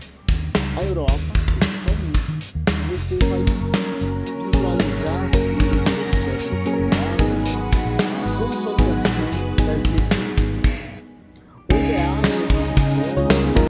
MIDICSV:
0, 0, Header, 1, 6, 480
1, 0, Start_track
1, 0, Tempo, 530973
1, 981, Time_signature, 4, 2, 24, 8
1, 12362, End_track
2, 0, Start_track
2, 0, Title_t, "String machine"
2, 0, Program_c, 0, 50
2, 2905, Note_on_c, 0, 54, 80
2, 2905, Note_on_c, 0, 61, 73
2, 2905, Note_on_c, 0, 70, 86
2, 6467, Note_off_c, 0, 54, 0
2, 6467, Note_off_c, 0, 61, 0
2, 6467, Note_off_c, 0, 70, 0
2, 6503, Note_on_c, 0, 56, 82
2, 6504, Note_on_c, 0, 71, 90
2, 6506, Note_on_c, 0, 66, 74
2, 9591, Note_off_c, 0, 56, 0
2, 9591, Note_off_c, 0, 71, 0
2, 9592, Note_off_c, 0, 66, 0
2, 10588, Note_on_c, 0, 56, 79
2, 10588, Note_on_c, 0, 63, 95
2, 10592, Note_on_c, 0, 49, 79
2, 12248, Note_off_c, 0, 56, 0
2, 12248, Note_off_c, 0, 63, 0
2, 12250, Note_off_c, 0, 49, 0
2, 12269, Note_on_c, 0, 65, 96
2, 12270, Note_on_c, 0, 63, 76
2, 12271, Note_on_c, 0, 54, 84
2, 12362, Note_off_c, 0, 54, 0
2, 12362, Note_off_c, 0, 63, 0
2, 12362, Note_off_c, 0, 65, 0
2, 12362, End_track
3, 0, Start_track
3, 0, Title_t, "FM electric piano"
3, 0, Program_c, 1, 5
3, 2899, Note_on_c, 1, 54, 81
3, 2900, Note_on_c, 1, 58, 70
3, 2903, Note_on_c, 1, 61, 75
3, 2908, Note_on_c, 1, 70, 87
3, 3050, Control_c, 1, 64, 127
3, 3610, Note_off_c, 1, 54, 0
3, 3610, Note_off_c, 1, 58, 0
3, 3612, Note_off_c, 1, 61, 0
3, 3614, Note_off_c, 1, 70, 0
3, 4097, Note_on_c, 1, 54, 74
3, 4101, Note_on_c, 1, 58, 70
3, 4105, Note_on_c, 1, 61, 74
3, 4107, Note_on_c, 1, 68, 86
3, 4631, Note_off_c, 1, 54, 0
3, 4633, Note_off_c, 1, 58, 0
3, 4636, Note_off_c, 1, 61, 0
3, 4636, Note_off_c, 1, 68, 0
3, 4821, Note_on_c, 1, 54, 80
3, 4826, Note_on_c, 1, 58, 76
3, 4828, Note_on_c, 1, 61, 77
3, 4832, Note_on_c, 1, 70, 90
3, 5531, Note_off_c, 1, 54, 0
3, 5533, Note_off_c, 1, 58, 0
3, 5534, Note_off_c, 1, 61, 0
3, 5536, Note_off_c, 1, 70, 0
3, 6018, Note_on_c, 1, 54, 83
3, 6021, Note_on_c, 1, 58, 70
3, 6025, Note_on_c, 1, 61, 76
3, 6030, Note_on_c, 1, 68, 73
3, 6083, Note_off_c, 1, 68, 0
3, 6089, Note_on_c, 1, 70, 83
3, 6491, Note_off_c, 1, 54, 0
3, 6501, Note_off_c, 1, 58, 0
3, 6501, Note_on_c, 1, 54, 85
3, 6501, Note_on_c, 1, 59, 76
3, 6503, Note_off_c, 1, 61, 0
3, 6507, Note_on_c, 1, 63, 80
3, 6511, Note_on_c, 1, 68, 98
3, 6514, Control_c, 1, 64, 0
3, 6535, Note_off_c, 1, 70, 0
3, 6667, Control_c, 1, 64, 127
3, 7269, Note_off_c, 1, 54, 0
3, 7269, Note_off_c, 1, 59, 0
3, 7272, Note_off_c, 1, 63, 0
3, 7274, Note_off_c, 1, 68, 0
3, 7939, Note_on_c, 1, 54, 83
3, 7945, Note_on_c, 1, 59, 72
3, 7949, Note_on_c, 1, 63, 72
3, 7950, Note_on_c, 1, 68, 83
3, 8472, Note_off_c, 1, 54, 0
3, 8475, Note_off_c, 1, 59, 0
3, 8478, Note_off_c, 1, 63, 0
3, 8478, Note_off_c, 1, 68, 0
3, 8660, Note_on_c, 1, 54, 82
3, 8665, Note_on_c, 1, 59, 74
3, 8670, Note_on_c, 1, 63, 73
3, 8673, Note_on_c, 1, 68, 91
3, 9370, Note_off_c, 1, 54, 0
3, 9373, Note_off_c, 1, 59, 0
3, 9375, Note_off_c, 1, 63, 0
3, 9377, Note_off_c, 1, 68, 0
3, 9634, Control_c, 1, 64, 0
3, 10583, Note_on_c, 1, 61, 92
3, 10588, Note_on_c, 1, 63, 76
3, 10591, Note_on_c, 1, 68, 101
3, 10753, Control_c, 1, 64, 127
3, 11292, Note_off_c, 1, 61, 0
3, 11294, Note_off_c, 1, 63, 0
3, 11296, Note_off_c, 1, 68, 0
3, 11904, Note_on_c, 1, 73, 67
3, 11911, Note_on_c, 1, 65, 57
3, 12016, Note_off_c, 1, 73, 0
3, 12020, Note_off_c, 1, 65, 0
3, 12023, Note_on_c, 1, 70, 72
3, 12029, Note_on_c, 1, 61, 62
3, 12136, Note_off_c, 1, 70, 0
3, 12140, Note_off_c, 1, 61, 0
3, 12149, Note_on_c, 1, 68, 65
3, 12151, Note_on_c, 1, 59, 56
3, 12250, Note_on_c, 1, 54, 90
3, 12252, Note_on_c, 1, 58, 81
3, 12257, Note_on_c, 1, 63, 82
3, 12259, Note_on_c, 1, 65, 80
3, 12260, Note_on_c, 1, 70, 104
3, 12273, Control_c, 1, 64, 0
3, 12362, Note_off_c, 1, 54, 0
3, 12362, Note_off_c, 1, 58, 0
3, 12362, Note_off_c, 1, 59, 0
3, 12362, Note_off_c, 1, 63, 0
3, 12362, Note_off_c, 1, 65, 0
3, 12362, Note_off_c, 1, 68, 0
3, 12362, Note_off_c, 1, 70, 0
3, 12362, End_track
4, 0, Start_track
4, 0, Title_t, "Fingered electric bass"
4, 0, Program_c, 2, 33
4, 257, Note_on_c, 2, 39, 74
4, 439, Note_off_c, 2, 39, 0
4, 498, Note_on_c, 2, 37, 77
4, 679, Note_off_c, 2, 37, 0
4, 736, Note_on_c, 2, 37, 93
4, 918, Note_off_c, 2, 37, 0
4, 979, Note_on_c, 2, 39, 102
4, 1160, Note_off_c, 2, 39, 0
4, 1220, Note_on_c, 2, 39, 99
4, 1490, Note_off_c, 2, 39, 0
4, 1698, Note_on_c, 2, 39, 80
4, 1879, Note_off_c, 2, 39, 0
4, 2063, Note_on_c, 2, 51, 85
4, 2152, Note_off_c, 2, 51, 0
4, 2306, Note_on_c, 2, 39, 81
4, 2394, Note_off_c, 2, 39, 0
4, 2424, Note_on_c, 2, 39, 86
4, 2603, Note_off_c, 2, 39, 0
4, 2667, Note_on_c, 2, 29, 85
4, 2845, Note_off_c, 2, 29, 0
4, 2898, Note_on_c, 2, 30, 92
4, 3169, Note_off_c, 2, 30, 0
4, 3263, Note_on_c, 2, 30, 84
4, 3352, Note_off_c, 2, 30, 0
4, 3626, Note_on_c, 2, 30, 87
4, 3804, Note_off_c, 2, 30, 0
4, 4099, Note_on_c, 2, 34, 82
4, 4280, Note_off_c, 2, 34, 0
4, 4344, Note_on_c, 2, 32, 89
4, 4523, Note_off_c, 2, 32, 0
4, 4579, Note_on_c, 2, 29, 83
4, 4760, Note_off_c, 2, 29, 0
4, 4823, Note_on_c, 2, 30, 101
4, 5002, Note_off_c, 2, 30, 0
4, 5061, Note_on_c, 2, 30, 96
4, 5331, Note_off_c, 2, 30, 0
4, 5541, Note_on_c, 2, 30, 85
4, 5721, Note_off_c, 2, 30, 0
4, 5897, Note_on_c, 2, 42, 100
4, 5989, Note_off_c, 2, 42, 0
4, 6139, Note_on_c, 2, 30, 80
4, 6230, Note_off_c, 2, 30, 0
4, 6261, Note_on_c, 2, 30, 91
4, 6441, Note_off_c, 2, 30, 0
4, 6499, Note_on_c, 2, 32, 88
4, 6950, Note_off_c, 2, 32, 0
4, 7099, Note_on_c, 2, 34, 90
4, 7190, Note_off_c, 2, 34, 0
4, 7462, Note_on_c, 2, 32, 83
4, 7641, Note_off_c, 2, 32, 0
4, 7941, Note_on_c, 2, 32, 88
4, 8121, Note_off_c, 2, 32, 0
4, 8182, Note_on_c, 2, 34, 87
4, 8362, Note_off_c, 2, 34, 0
4, 8424, Note_on_c, 2, 30, 85
4, 8603, Note_off_c, 2, 30, 0
4, 8663, Note_on_c, 2, 32, 106
4, 8842, Note_off_c, 2, 32, 0
4, 8901, Note_on_c, 2, 32, 102
4, 9171, Note_off_c, 2, 32, 0
4, 9381, Note_on_c, 2, 32, 80
4, 9561, Note_off_c, 2, 32, 0
4, 10580, Note_on_c, 2, 37, 102
4, 10761, Note_off_c, 2, 37, 0
4, 10821, Note_on_c, 2, 37, 106
4, 11091, Note_off_c, 2, 37, 0
4, 11298, Note_on_c, 2, 37, 83
4, 11480, Note_off_c, 2, 37, 0
4, 11544, Note_on_c, 2, 49, 103
4, 11723, Note_off_c, 2, 49, 0
4, 11902, Note_on_c, 2, 37, 90
4, 11991, Note_off_c, 2, 37, 0
4, 12019, Note_on_c, 2, 37, 96
4, 12200, Note_off_c, 2, 37, 0
4, 12263, Note_on_c, 2, 39, 110
4, 12362, Note_off_c, 2, 39, 0
4, 12362, End_track
5, 0, Start_track
5, 0, Title_t, "Muted fingered electric bass strokes"
5, 1939, Note_on_c, 9, 29, 47
5, 2029, Note_off_c, 9, 29, 0
5, 5783, Note_on_c, 9, 29, 46
5, 5873, Note_off_c, 9, 29, 0
5, 12362, End_track
6, 0, Start_track
6, 0, Title_t, "Drums"
6, 14, Note_on_c, 9, 42, 81
6, 104, Note_off_c, 9, 42, 0
6, 257, Note_on_c, 9, 42, 77
6, 258, Note_on_c, 9, 36, 91
6, 348, Note_off_c, 9, 36, 0
6, 348, Note_off_c, 9, 42, 0
6, 495, Note_on_c, 9, 38, 110
6, 495, Note_on_c, 9, 42, 68
6, 586, Note_off_c, 9, 38, 0
6, 586, Note_off_c, 9, 42, 0
6, 737, Note_on_c, 9, 42, 72
6, 828, Note_off_c, 9, 42, 0
6, 978, Note_on_c, 9, 42, 90
6, 979, Note_on_c, 9, 36, 108
6, 1069, Note_off_c, 9, 42, 0
6, 1070, Note_off_c, 9, 36, 0
6, 1221, Note_on_c, 9, 36, 88
6, 1221, Note_on_c, 9, 42, 76
6, 1311, Note_off_c, 9, 36, 0
6, 1311, Note_off_c, 9, 42, 0
6, 1338, Note_on_c, 9, 36, 86
6, 1428, Note_off_c, 9, 36, 0
6, 1460, Note_on_c, 9, 38, 106
6, 1460, Note_on_c, 9, 42, 83
6, 1550, Note_off_c, 9, 42, 0
6, 1551, Note_off_c, 9, 38, 0
6, 1698, Note_on_c, 9, 36, 76
6, 1705, Note_on_c, 9, 42, 63
6, 1789, Note_off_c, 9, 36, 0
6, 1795, Note_off_c, 9, 42, 0
6, 1936, Note_on_c, 9, 42, 82
6, 1940, Note_on_c, 9, 36, 82
6, 2027, Note_off_c, 9, 42, 0
6, 2030, Note_off_c, 9, 36, 0
6, 2179, Note_on_c, 9, 42, 74
6, 2269, Note_off_c, 9, 42, 0
6, 2416, Note_on_c, 9, 42, 70
6, 2417, Note_on_c, 9, 38, 106
6, 2507, Note_off_c, 9, 38, 0
6, 2507, Note_off_c, 9, 42, 0
6, 2658, Note_on_c, 9, 46, 77
6, 2749, Note_off_c, 9, 46, 0
6, 2900, Note_on_c, 9, 36, 113
6, 2901, Note_on_c, 9, 42, 90
6, 2990, Note_off_c, 9, 36, 0
6, 2991, Note_off_c, 9, 42, 0
6, 3136, Note_on_c, 9, 42, 73
6, 3140, Note_on_c, 9, 36, 93
6, 3227, Note_off_c, 9, 42, 0
6, 3230, Note_off_c, 9, 36, 0
6, 3378, Note_on_c, 9, 42, 89
6, 3379, Note_on_c, 9, 38, 105
6, 3469, Note_off_c, 9, 38, 0
6, 3469, Note_off_c, 9, 42, 0
6, 3619, Note_on_c, 9, 42, 63
6, 3709, Note_off_c, 9, 42, 0
6, 3855, Note_on_c, 9, 42, 84
6, 3945, Note_off_c, 9, 42, 0
6, 4096, Note_on_c, 9, 42, 78
6, 4099, Note_on_c, 9, 36, 99
6, 4187, Note_off_c, 9, 42, 0
6, 4189, Note_off_c, 9, 36, 0
6, 4336, Note_on_c, 9, 38, 111
6, 4336, Note_on_c, 9, 42, 73
6, 4426, Note_off_c, 9, 42, 0
6, 4427, Note_off_c, 9, 38, 0
6, 4578, Note_on_c, 9, 42, 72
6, 4669, Note_off_c, 9, 42, 0
6, 4821, Note_on_c, 9, 36, 111
6, 4822, Note_on_c, 9, 42, 94
6, 4912, Note_off_c, 9, 36, 0
6, 4912, Note_off_c, 9, 42, 0
6, 5062, Note_on_c, 9, 36, 95
6, 5063, Note_on_c, 9, 42, 74
6, 5153, Note_off_c, 9, 36, 0
6, 5154, Note_off_c, 9, 42, 0
6, 5180, Note_on_c, 9, 36, 81
6, 5270, Note_off_c, 9, 36, 0
6, 5301, Note_on_c, 9, 38, 106
6, 5301, Note_on_c, 9, 42, 91
6, 5391, Note_off_c, 9, 42, 0
6, 5392, Note_off_c, 9, 38, 0
6, 5541, Note_on_c, 9, 36, 80
6, 5544, Note_on_c, 9, 42, 56
6, 5631, Note_off_c, 9, 36, 0
6, 5635, Note_off_c, 9, 42, 0
6, 5776, Note_on_c, 9, 42, 86
6, 5867, Note_off_c, 9, 42, 0
6, 6018, Note_on_c, 9, 42, 76
6, 6108, Note_off_c, 9, 42, 0
6, 6256, Note_on_c, 9, 38, 103
6, 6256, Note_on_c, 9, 42, 76
6, 6347, Note_off_c, 9, 38, 0
6, 6347, Note_off_c, 9, 42, 0
6, 6501, Note_on_c, 9, 36, 95
6, 6501, Note_on_c, 9, 42, 73
6, 6591, Note_off_c, 9, 42, 0
6, 6592, Note_off_c, 9, 36, 0
6, 6740, Note_on_c, 9, 42, 93
6, 6831, Note_off_c, 9, 42, 0
6, 6984, Note_on_c, 9, 36, 92
6, 6985, Note_on_c, 9, 42, 70
6, 7074, Note_off_c, 9, 36, 0
6, 7075, Note_off_c, 9, 42, 0
6, 7224, Note_on_c, 9, 42, 90
6, 7225, Note_on_c, 9, 38, 109
6, 7314, Note_off_c, 9, 42, 0
6, 7315, Note_off_c, 9, 38, 0
6, 7468, Note_on_c, 9, 42, 60
6, 7558, Note_off_c, 9, 42, 0
6, 7702, Note_on_c, 9, 42, 86
6, 7793, Note_off_c, 9, 42, 0
6, 7941, Note_on_c, 9, 42, 72
6, 7942, Note_on_c, 9, 36, 95
6, 8032, Note_off_c, 9, 42, 0
6, 8033, Note_off_c, 9, 36, 0
6, 8181, Note_on_c, 9, 38, 107
6, 8181, Note_on_c, 9, 42, 71
6, 8271, Note_off_c, 9, 38, 0
6, 8271, Note_off_c, 9, 42, 0
6, 8424, Note_on_c, 9, 42, 77
6, 8514, Note_off_c, 9, 42, 0
6, 8662, Note_on_c, 9, 36, 115
6, 8663, Note_on_c, 9, 42, 93
6, 8753, Note_off_c, 9, 36, 0
6, 8753, Note_off_c, 9, 42, 0
6, 8903, Note_on_c, 9, 36, 92
6, 8904, Note_on_c, 9, 42, 71
6, 8993, Note_off_c, 9, 36, 0
6, 8994, Note_off_c, 9, 42, 0
6, 9021, Note_on_c, 9, 36, 86
6, 9112, Note_off_c, 9, 36, 0
6, 9141, Note_on_c, 9, 42, 86
6, 9142, Note_on_c, 9, 38, 105
6, 9232, Note_off_c, 9, 38, 0
6, 9232, Note_off_c, 9, 42, 0
6, 9379, Note_on_c, 9, 36, 82
6, 9379, Note_on_c, 9, 42, 60
6, 9469, Note_off_c, 9, 42, 0
6, 9470, Note_off_c, 9, 36, 0
6, 9621, Note_on_c, 9, 36, 98
6, 9621, Note_on_c, 9, 49, 82
6, 9712, Note_off_c, 9, 36, 0
6, 9712, Note_off_c, 9, 49, 0
6, 10578, Note_on_c, 9, 49, 106
6, 10581, Note_on_c, 9, 36, 122
6, 10668, Note_off_c, 9, 49, 0
6, 10671, Note_off_c, 9, 36, 0
6, 10706, Note_on_c, 9, 42, 44
6, 10797, Note_off_c, 9, 42, 0
6, 10825, Note_on_c, 9, 42, 83
6, 10916, Note_off_c, 9, 42, 0
6, 10945, Note_on_c, 9, 42, 46
6, 11035, Note_off_c, 9, 42, 0
6, 11065, Note_on_c, 9, 38, 114
6, 11066, Note_on_c, 9, 54, 81
6, 11155, Note_off_c, 9, 38, 0
6, 11157, Note_off_c, 9, 54, 0
6, 11186, Note_on_c, 9, 42, 51
6, 11276, Note_off_c, 9, 42, 0
6, 11300, Note_on_c, 9, 36, 91
6, 11303, Note_on_c, 9, 42, 64
6, 11390, Note_off_c, 9, 36, 0
6, 11393, Note_off_c, 9, 42, 0
6, 11424, Note_on_c, 9, 42, 55
6, 11515, Note_off_c, 9, 42, 0
6, 11544, Note_on_c, 9, 36, 94
6, 11545, Note_on_c, 9, 42, 92
6, 11634, Note_off_c, 9, 36, 0
6, 11635, Note_off_c, 9, 42, 0
6, 11667, Note_on_c, 9, 42, 59
6, 11758, Note_off_c, 9, 42, 0
6, 11786, Note_on_c, 9, 42, 80
6, 11876, Note_off_c, 9, 42, 0
6, 11908, Note_on_c, 9, 42, 57
6, 11998, Note_off_c, 9, 42, 0
6, 12024, Note_on_c, 9, 38, 115
6, 12028, Note_on_c, 9, 54, 75
6, 12115, Note_off_c, 9, 38, 0
6, 12118, Note_off_c, 9, 54, 0
6, 12148, Note_on_c, 9, 42, 52
6, 12239, Note_off_c, 9, 42, 0
6, 12264, Note_on_c, 9, 36, 101
6, 12267, Note_on_c, 9, 42, 81
6, 12354, Note_off_c, 9, 36, 0
6, 12357, Note_off_c, 9, 42, 0
6, 12362, End_track
0, 0, End_of_file